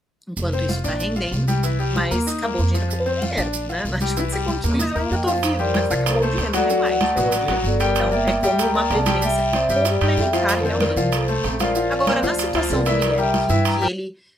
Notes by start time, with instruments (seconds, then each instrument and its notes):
0.37 upright bass F1, high conga, long guiro, maracas
0.53 grand piano C4 C5, high conga, maracas
0.68 grand piano F4 F5, high conga, short guiro, maracas
0.84 upright bass A#1, grand piano D4 D5, short guiro, maracas
1.00 high conga, long guiro, maracas
1.16 grand piano F4 F5, high conga, maracas
1.32 upright bass C2, high conga, short guiro, maracas
1.48 grand piano G3 G4, high conga, short guiro, maracas
1.63 grand piano E3 E4, long guiro, maracas
1.79 grand piano G3 G4, high conga, maracas
1.96 high conga, short guiro, maracas
2.11 upright bass D#2, grand piano A#3 A#4, high conga, short guiro, maracas
2.27 grand piano D#4 D#5, high conga, long guiro, maracas
2.43 grand piano A#3 A#4, high conga, maracas
2.58 upright bass F2, high conga, short guiro, maracas
2.74 grand piano F3 F4, high conga, short guiro, maracas
2.90 high conga, long guiro, maracas
3.06 grand piano C4 C5, high conga, maracas
3.22 grand piano F4 F5, high conga, short guiro, maracas
3.37 upright bass A#1, grand piano D4 D5, short guiro, maracas
3.53 high conga, long guiro, maracas
3.69 grand piano F4 F5, high conga, maracas
3.85 upright bass C2, high conga, short guiro, maracas
4.00 grand piano G3 G4, high conga, short guiro, maracas
4.17 grand piano E3 E4, long guiro, maracas
4.32 grand piano G3 G4, high conga, maracas
4.48 high conga, short guiro, maracas
4.64 upright bass D#2, grand piano A#3 A#4, high conga, short guiro, maracas
4.79 grand piano D#4 D#5, high conga, long guiro, maracas
4.95 upright bass D#2, grand piano A#3 A#4, high conga, maracas
5.11 upright bass F2, vibraphone D#5 G5, high conga, short guiro, maracas
5.27 grand piano F3 F4, vibraphone C5 F5, high conga, short guiro, maracas
5.43 high conga, high timbale, long guiro, maracas
5.59 grand piano G3 G4 C5, vibraphone A#4 D5, high conga, maracas
5.74 high conga, high timbale, short guiro, maracas
5.90 upright bass C2, grand piano F3 F4 F5, short guiro, maracas
6.06 vibraphone A4 C5, high conga, high timbale, long guiro, maracas
6.22 grand piano A3 A4 C5, high conga, maracas
6.38 upright bass D2, high conga, high timbale, short guiro, maracas
6.53 grand piano F#3 F#4 F#5, vibraphone A4 D5, high conga, high timbale, short guiro, maracas
6.69 grand piano F#3 F#4 F#5, high conga, long guiro, maracas
6.85 vibraphone D5 F#5, high conga, maracas
7.01 grand piano A3 A4 D5, high conga, high timbale, short guiro, maracas
7.17 upright bass A1, grand piano F#3 F#4 F#5, high conga, short guiro, maracas
7.32 high conga, high timbale, long guiro, maracas
7.48 upright bass A1, grand piano F#3 F#4 F#5, high conga, high timbale, maracas
7.64 upright bass G1, vibraphone A4 D5, high conga, short guiro, maracas
7.80 grand piano G3 G4 G5, vibraphone A#4 D5, high conga, high timbale, short guiro, maracas
7.96 high conga, high timbale, long guiro, maracas
8.11 grand piano A#3 A#4 D5, vibraphone E5 G5, high conga, maracas
8.27 high conga, high timbale, short guiro, maracas
8.43 upright bass D2, grand piano G3 G4 G5, short guiro, maracas
8.59 vibraphone G5 A#5, high conga, high timbale, long guiro, maracas
8.74 grand piano A#3 A#4 D5, vibraphone G5 A#5, high conga, maracas
8.90 upright bass C2, vibraphone D5 A5, high conga, high timbale, low timbale, short guiro, maracas
9.06 grand piano G3 G4 G5, high conga, high timbale, short guiro, maracas
9.22 grand piano G3 G4 G5, vibraphone E5 G5, high conga, long guiro, maracas
9.37 high conga, maracas
9.53 grand piano C4 C5 D5, vibraphone C5 E5, high conga, high timbale, short guiro, maracas
9.69 upright bass G2, grand piano G3 G4 G5, high conga, short guiro, maracas
9.85 vibraphone G4 D5, high conga, high timbale, long guiro, maracas
10.01 upright bass G2, grand piano G3 G4 G5, high conga, high timbale, maracas
10.17 upright bass F2, vibraphone E5 G5, high conga, low timbale, short guiro, maracas
10.33 grand piano F3 F4 F5, vibraphone C5 F5, high conga, high timbale, short guiro, maracas
10.49 high conga, high timbale, long guiro, maracas
10.65 grand piano C4 F4 C5, vibraphone A#4 D5, high conga, maracas
10.80 high conga, high timbale, short guiro, maracas
10.96 upright bass C2, grand piano F3 F4 F5, short guiro, maracas
11.12 vibraphone A4 C5, high conga, high timbale, long guiro, maracas
11.28 grand piano A3 A4 C5, high conga, maracas
11.44 upright bass A#1, high conga, high timbale, low timbale, short guiro, maracas
11.60 grand piano F3 F4 F5, vibraphone A#4 D5, high conga, high timbale, short guiro, maracas
11.75 grand piano F3 F4 F5, long guiro, maracas
11.91 vibraphone D5 F5, high conga, maracas
12.07 grand piano A#3 A#4 C5, high conga, high timbale, short guiro, maracas
12.22 upright bass D2, grand piano F3 F4 F5, high conga, short guiro, maracas
12.39 high conga, high timbale, long guiro, maracas
12.54 upright bass D2, grand piano F3 F4 F5, high conga, high timbale, maracas
12.70 upright bass C2, vibraphone A#4 D5, high conga, low timbale, short guiro, maracas
12.86 grand piano E3 E4 E5, vibraphone A#4 D5, high conga, high timbale, short guiro, maracas
13.02 high conga, high timbale, long guiro, maracas
13.18 grand piano G3 G4 A#4, vibraphone E5 G5, high conga, maracas
13.34 high conga, high timbale, short guiro, maracas
13.49 upright bass G2, grand piano E3 E4 E5, short guiro, maracas
13.65 vibraphone G5 A#5, high conga, high timbale, long guiro, maracas
13.81 grand piano G3 G4 A#4, vibraphone G5 A#5, high conga, maracas